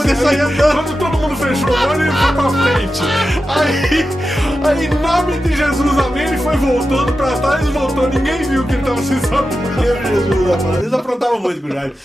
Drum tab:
SH |xxxxxxxxxxxxxxxx|xxxxxxxxxxxxxxxx|xxxxxxxxxxxxxxxx|xxxxxxxxxxxxxxxx|
SD |----r-------r---|----r-------r---|----r-------r---|----r-------r---|
BD |o---o---o---o---|o---o---o---o---|o---o---o---o---|o---o---o---o---|

SH |xxxxxxxxxxxxxxxx|
SD |----r-------r---|
BD |o---o---o---o---|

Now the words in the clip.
Aí, quando todo mundo fechou o olho, ele foi pra frente. Aí, aí, em nome de Jesus, amém, ele foi voltando pra trás e voltou. Ninguém viu que ele tava sem sapato. Meu Jesus, amado. Eles aprontavam muito com o Jaime.